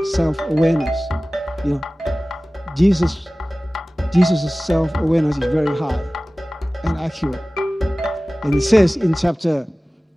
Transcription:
0.00 0.40 G4 medium
0.14 bombo low medium
0.14 cowbell medium
0.14 djembe slap medium
0.14 djembe tone medium
0.14 djembe bass medium
0.39 0.57 D5 medium
0.39 bombo rim medium
0.51 djembe slap medium
0.57 0.62 E5 medium
0.61 0.79 D5 medium
0.61 cowbell soft
0.61 djembe tone medium
0.76 bombo rim medium
0.80 0.86 G5 medium
0.86 1.36 E5 medium
0.86 bombo rim soft
0.86 djembe slap medium
0.86 djembe bass medium
1.10 bombo rim medium
1.10 bombo low medium
1.10 djembe tone medium
1.23 bombo rim soft
1.23 djembe slap medium
1.33 2.01 D5 loud
1.33 cowbell soft
1.47 bombo rim medium
1.47 djembe slap soft
1.47 djembe bass medium
1.58 cowbell soft
1.58 djembe slap medium
1.58 djembe tone medium
1.72 djembe slap soft
1.83 bombo rim medium
2.00 2.06 E5 medium
2.05 2.50 D5 medium
2.05 bombo low medium
2.05 cowbell soft
2.05 djembe slap medium
2.05 djembe tone medium
2.05 djembe bass medium
2.20 bombo rim soft
2.31 bombo rim medium
2.31 djembe slap soft
2.44 djembe slap medium
2.54 bombo rim soft
2.54 cowbell soft
2.54 djembe slap soft
2.54 djembe tone medium
2.68 bombo rim medium
2.68 djembe slap soft
2.79 bombo rim soft
2.79 djembe slap medium
2.79 djembe bass medium
2.91 bombo rim soft
2.91 cowbell soft
3.03 bombo rim medium
3.03 bombo low medium
3.03 djembe slap soft
3.03 djembe tone medium
3.16 djembe slap medium
3.26 cowbell soft
3.40 bombo rim medium
3.40 djembe bass medium
3.51 cowbell soft
3.51 djembe bass soft
3.64 djembe bass soft
3.74 bombo rim loud
3.74 djembe slap medium
3.87 djembe slap medium
3.98 bombo low medium
3.98 cowbell medium
3.98 djembe slap medium
3.98 djembe tone medium
3.98 djembe bass medium
4.15 4.22 G5 medium
4.22 4.71 E5 loud
4.22 bombo rim medium
4.22 djembe slap soft
4.35 djembe slap medium
4.46 cowbell soft
4.46 djembe tone medium
4.60 bombo rim medium
4.70 5.44 D5 medium
4.70 bombo rim soft
4.70 djembe slap medium
4.70 djembe bass medium
4.84 cowbell soft
4.94 bombo rim loud
4.94 bombo low medium
4.94 djembe tone medium
5.07 bombo rim soft
5.07 djembe slap medium
5.18 cowbell soft
5.31 bombo rim medium
5.31 djembe slap soft
5.31 djembe bass medium
5.42 5.64 B4 medium
5.42 cowbell soft
5.42 djembe slap medium
5.42 djembe tone medium
5.55 djembe slap soft
5.66 6.34 A4 medium
5.66 bombo rim medium
5.89 bombo low medium
5.89 cowbell medium
5.89 djembe slap medium
5.89 djembe tone medium
5.89 djembe bass medium
6.14 bombo rim loud
6.14 djembe slap soft
6.27 djembe slap medium
6.37 cowbell medium
6.37 djembe tone medium
6.52 bombo rim medium
6.62 bombo rim soft
6.62 djembe slap medium
6.62 djembe bass medium
6.75 cowbell soft
6.86 bombo rim medium
6.86 bombo low medium
6.86 djembe tone medium
6.98 bombo rim soft
6.98 djembe slap soft
7.09 cowbell soft
7.22 bombo rim medium
7.22 djembe slap soft
7.22 djembe bass medium
7.33 cowbell soft
7.33 djembe slap medium
7.33 djembe tone medium
7.46 djembe slap soft
7.57 8.00 G4 medium
7.57 bombo rim medium
7.81 bombo low medium
7.81 cowbell medium
7.81 djembe slap medium
7.81 djembe tone medium
7.81 djembe bass medium
7.98 8.05 E5 medium
8.04 8.49 D5 loud
8.04 bombo rim medium
8.17 djembe slap soft
8.28 cowbell soft
8.28 djembe tone medium
8.42 bombo rim medium
8.52 9.28 G4 medium
8.52 bombo rim soft
8.52 djembe slap medium
8.52 djembe bass medium
8.66 cowbell soft
8.76 bombo rim medium
8.76 bombo low loud
8.76 djembe tone medium
8.89 bombo rim soft
8.89 djembe slap medium
9.01 cowbell soft
9.13 bombo rim medium
9.13 djembe slap soft
9.13 djembe bass medium
9.24 cowbell medium
9.24 djembe slap medium
9.24 djembe tone medium

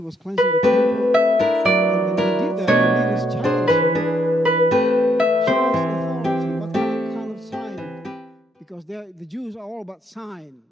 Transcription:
0.38 2.43 B4 medium
0.63 1.63 A3 medium
0.63 1.36 C4 medium
0.63 1.36 G4 medium
0.63 1.36 B4 medium
1.14 2.87 E5 medium
1.39 2.12 D4 medium
1.39 2.12 E4 medium
1.39 2.12 A#4 medium
1.65 2.65 F#3 medium
1.65 2.74 D5 medium
2.17 2.49 D4 soft
2.17 2.50 E4 soft
2.17 2.50 A#4 medium
2.67 3.67 B2 medium
2.67 3.18 A3 soft
2.67 3.18 D4 medium
2.67 3.18 F#4 medium
2.67 4.59 C#5 medium
3.44 3.91 D4 medium
3.44 3.91 G#4 medium
3.44 3.91 C5 medium
3.67 4.69 E3 medium
3.67 4.45 B4 medium
3.95 4.67 D4 medium
3.95 4.67 G#4 medium
4.45 5.53 B4 medium
4.71 5.71 A3 medium
4.71 5.22 C4 medium
4.71 5.22 G4 medium
4.71 5.22 B4 medium
5.20 6.92 E5 medium
5.47 6.20 C4 medium
5.47 6.20 G4 medium
5.47 8.24 C5 medium
5.74 6.73 E3 medium
6.24 6.57 C4 medium
6.24 6.57 G4 medium
6.74 7.74 A3 medium
6.74 7.25 C4 medium
6.74 7.26 G4 medium
7.52 7.99 C4 medium
7.52 7.99 G4 medium
7.78 8.77 E3 medium
8.05 8.51 C4 medium
8.05 8.51 G4 medium
8.05 8.51 B4 medium
8.55 8.76 C4 medium
8.55 8.76 G4 medium
8.55 8.76 B4 medium

